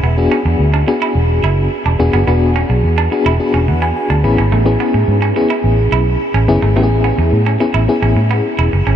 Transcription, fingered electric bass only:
\new Staff \with { instrumentName = "Fingered electric bass" } { \clef bass \time 4/4 \key a \major \tempo 4 = 107 e,,8 r16 e,16 d,8 r8 e,,8 fis,,8 r16 e,,16 e,,16 fis,,16 | e,,8. b,,16 e,8 r16 e,,16 r16 e,,16 e,8 r16 d,16 a,,16 gis,,16 | a,,8 r16 a,16 gis,8 r8 a,,8 b,,8 r16 a,,16 fis,,16 gis,,16 | a,,8. e,16 a,8 r16 a,,16 r16 a,,16 a,8 r16 e,,16 fis,,16 gis,,16 | }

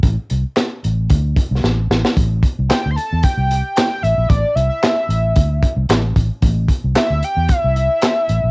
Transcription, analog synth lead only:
\new Staff \with { instrumentName = "Analog synth lead" } { \time 4/4 \key a \minor \tempo 4 = 113 r1 | r4 g''16. c'''32 a''8 g''4 g''8 e''8 | d''8 e''16 e''2 r4 r16 | r4 e''8 g''8 e''2 | }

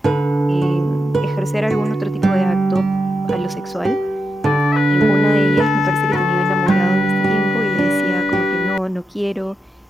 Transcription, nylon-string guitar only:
\new Staff \with { instrumentName = "Nylon-string guitar" } { \time 4/4 \key d \major \tempo 4 = 55 <d b'>8 fis'8 b'8 fis'8 g8 g'8 b'8 g'8 | d8 a8 b'8 fis'8 g8 g'8 d'8 g'8 | }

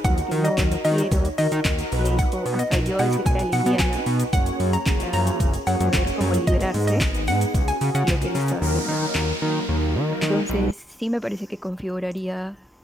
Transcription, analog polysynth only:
\new Staff \with { instrumentName = "Analog polysynth" } { \time 4/4 \key ees \minor \tempo 4 = 112 <ees' ges' bes'>8. r16 <ees' ges' bes'>8 <ees' ges' des''>8. r16 <ees' ges' bes'>8 r16 <ees' ges' bes'>16 <dis' fis' b'>8~ | <dis' fis' b'>8. r16 <dis' fis' bes'>8 <dis' fis' b'>8. r16 <dis' fis' b'>8 r16 <dis' fis' b'>8 r16 | <bes des' ges' aes' des''>8. r16 <bes des' ges' aes' des''>8 <bes des' ges' aes' des''>8. r16 <bes des' ges' aes' des''>8 r16 <bes des' ges' aes' des''>8 r16 | <ces' ees' aes'>8. r16 <ces' ees' aes'>8 <ces' ees' aes'>8 <des' ges' aes'>8 <des' ges' aes'>8 r16 <des' ges' bes'>8 r16 |
<ges bes ees' bes'>8 r16 <ges bes ees' bes'>8 r16 <ges bes ees' bes'>8 <ges bes ees' bes'>8 r16 <ges bes ees' bes'>8 r16 <fis b dis' b'>8 | }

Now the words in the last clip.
como que no, no quiero. Le dijo hasta yo decir que era lesbiana para poder como librarse de lo que él estaba haciendo. Entonces sí me parece que configuraría